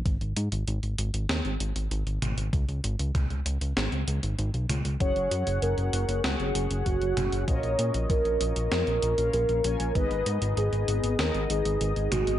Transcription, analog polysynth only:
\new Staff \with { instrumentName = "Analog polysynth" } { \time 4/4 \key gis \dorian \tempo 4 = 97 r1 | r1 | <cis' fis' gis' cis'' fis''>2 <cis' fis' gis' cis'' fis''>2 | <cis' eis' ais' cis'' dis''>2~ <cis' eis' ais' cis'' dis''>8. <cis' eis' ais' cis'' eis''>8. <cis' eis' ais' cis'' gis''>8 |
<b dis' gis' b' dis''>2 <b dis' gis' dis''>2 | }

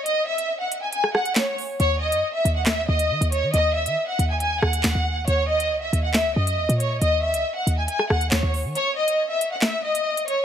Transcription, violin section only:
\new Staff \with { instrumentName = "Violin section" } { \time 4/4 \key ees \phrygian \tempo 4 = 138 ees''8 fes''8. ges''8 aes''16 aes''8 ges''8 des''8 r8 | des''8 ees''8. fes''8 ges''16 fes''8 ees''4 des''8 | ees''8 fes''8. ges''8 aes''16 aes''8 ges''4. | des''8 ees''8. fes''8 ges''16 fes''8 ees''4 des''8 |
ees''8 fes''8. ges''8 aes''16 aes''8 ges''8 des''8 r8 | des''8 ees''8. fes''8 ges''16 fes''8 ees''4 des''8 | }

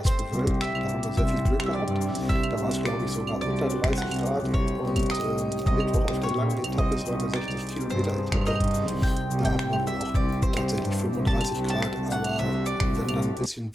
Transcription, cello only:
\new Staff \with { instrumentName = "Cello" } { \clef bass \time 4/4 \key c \lydian \tempo 4 = 107 r8 c,8. c,16 r8 c,8. c,16 r16 g,16 r16 c,16~ | c,8 c,8. c,16 r8 c,8. c,16 r16 c,16 r16 c,16~ | c,8 c,8. c,16 r8 c,8. c,16 r16 bes,16 r16 c,16~ | c,8 c,8. c,16 r8 g,8. g,16 r16 g,8 c,16 |
r8 c,8. c,16 r8 c,8. c,16 r16 g,16 r16 c,16~ | c,8 c,8. c,16 r8 c,8. c,16 r16 c,16 r16 c,16 | }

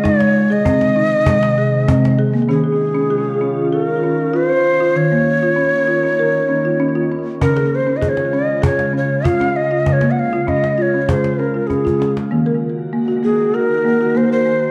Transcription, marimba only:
<<
  \new Staff \with { instrumentName = "Marimba" } { \time 4/4 \key des \major \tempo 4 = 98 ees'16 aes8 aes'16 c'8 ees'8 aes8 aes'8 c'8 aes'16 bes16 | des'16 aes'8 des'16 aes'8 des'8 aes'8 des'8 f'16 des'8 f'16~ | f'16 bes8 f'16 des'8 f'16 des'16 bes'8 des'16 f'16 des'16 f'16 des'8 | des'16 aes'8 des'16 aes'8 des'8 aes'8 des'8 f'16 des'8 f'16~ |
f'16 bes8 f'16 des'8 f'16 des'16 aes'8 des'16 f'16 des'16 f'16 des'8 | bes16 bes'8 r16 bes16 ges'16 bes8 ges'8 bes16 ges'16 bes16 bes'16 bes8 | }
  \new Staff \with { instrumentName = "Marimba" } { \clef bass \time 4/4 \key des \major aes1 | ees1 | ees1 | des1 |
des1 | ees1 | }
>>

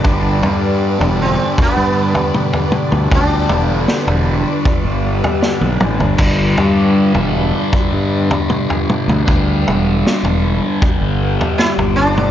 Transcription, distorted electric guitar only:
\new Staff \with { instrumentName = "Distorted electric guitar" } { \clef bass \time 4/4 \key g \major \tempo 4 = 78 <g, d g>1 | <g, d g>1 | <g, d g>1 | <g, d g>1 | }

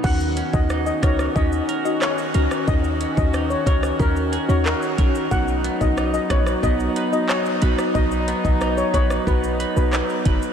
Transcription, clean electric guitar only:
\new Staff \with { instrumentName = "Clean electric guitar" } { \time 4/4 \key ees \minor \tempo 4 = 91 ees8 des'8 ees'8 bes'8 des'8 bes'8 ees'8 bes'8 | ees8 des'8 ees'8 bes'8 des'8 aes'16 bes'16 ees'8 bes'8 | r8 b8 dis'8 b'8 b8 b'8 dis'8 b'8~ | b'8 b8 dis'8 b'8 b8 b'8 dis'8 b'8 | }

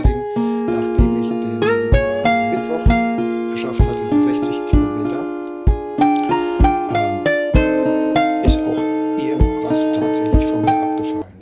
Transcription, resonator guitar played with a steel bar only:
\new Staff \with { instrumentName = "Resonator guitar played with a steel bar" } { \time 12/8 \key bes \mixolydian \tempo 4. = 64 r2 r8 bes'8 des''8 f''4 f''4.~ | f''4. r2 g''8 bes''8 g''8 f''8 d''8 | c''4 f''2. r4 g''8 r8 | }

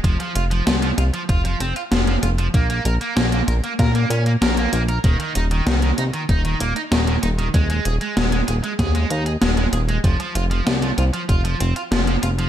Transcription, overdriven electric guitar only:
\new Staff \with { instrumentName = "Overdriven electric guitar" } { \time 4/4 \key f \minor \tempo 4 = 96 f16 f16 f'16 f16 f16 f16 f'16 f16 f'16 f16 c'16 f'16 f16 f16 f'16 f16 | bes16 bes16 bes'16 bes16 bes16 bes16 bes'16 bes16 bes'16 bes16 des'16 bes16 bes'16 bes16 bes16 bes'16 | ees16 ees16 ees'16 ees16 ees16 ees16 ees'16 ees16 ees'16 ees16 bes16 ees'16 ees16 ees16 ees'16 ees16 | aes16 aes16 aes'16 aes16 aes16 aes16 aes'16 aes16 aes'16 aes16 ees'16 aes'16 aes16 aes16 aes'16 aes16 |
f16 f16 f'16 f16 f16 f16 f'16 f16 f'16 f16 c'16 f'16 f16 f16 f'16 f16 | }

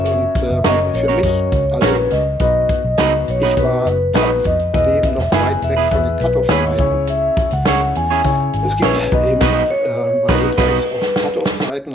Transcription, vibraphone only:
\new Staff \with { instrumentName = "Vibraphone" } { \time 4/4 \key b \major \tempo 4 = 103 e''4 dis''8 cis''4. b'8 dis''8 | dis''4. cis''8 b'4 b'8 dis''8 | dis''8 e''8 gis''8 e''4 b'8 cis''4 | e''8. fis''8. gis''4. b'8 dis''8~ |
dis''8 cis''4 b'8 b'4. r8 | }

